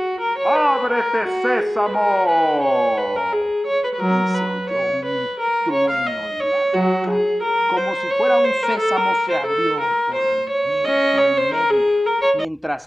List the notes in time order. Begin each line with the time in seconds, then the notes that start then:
Already playing: F#4
0.20 A#4
0.38 C#5
0.56 B4
0.91 A#4
1.25 F#4
1.58 G#4
1.86 B4
1.94 A#4
2.28 B4
2.62 C#5
2.98 B4
3.16 A#4
3.32 G#4
3.67 C#5
3.84 B4
3.94 B4
4.00 F#3 A#4
4.34 B4
4.70 C#5
5.05 B4
5.40 A#4
5.73 C#5
5.90 F5
6.06 D#5
6.40 C#5
6.74 F#3 F#4
7.09 G#4
7.43 A#4
7.76 C5
8.10 C#5
8.44 C5
8.63 A#4
8.79 A4
8.96 A#4
9.30 C5
9.46 A4
9.80 A#4
10.14 C5
10.50 C#5
10.85 C#4 D#5
11.18 C#5
11.38 C5
11.54 A#4
11.70 G#4
12.06 A#4
12.22 C#5
12.40 D#5